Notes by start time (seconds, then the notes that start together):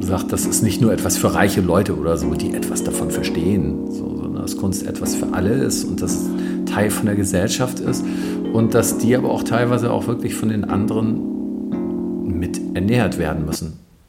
Already playing: G#3 B3 C#4 D#4 F#4
0.43 F#3 A#3 C#4 D#4 F4
2.21 F#3 A#3 C#4 D#4 F4
2.58 G#4
2.80 C#4 A#4
2.94 F4 C#5
3.14 C#4 A#4
3.26 G#3 B3 C#4 D#4 F#4
5.04 G#3 B3 C#4 D#4 F#4
6.08 F#3 A#3 C#4 D#4 F4
7.86 F#3 A#3 C#4 D#4 F4
8.23 G#4
8.45 C#4 A#4
8.58 F4 C#5
8.78 C#4 A#4
8.90 G#3 B3 C#4 D#4 F#4
10.68 G#3 B3 C#4 D#4 F#4
11.72 F#3 A#3 C#4 D#4 F4
13.51 F#3 A#3 C#4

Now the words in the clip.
sagt, das ist nicht nur etwas für reiche Leute oder so, die etwas davon verstehen, so, sondern dass Kunst etwas für alle ist und dass es Teil von der Gesellschaft ist und dass die aber auch teilweise auch wirklich von den anderen mit ernährt werden müssen.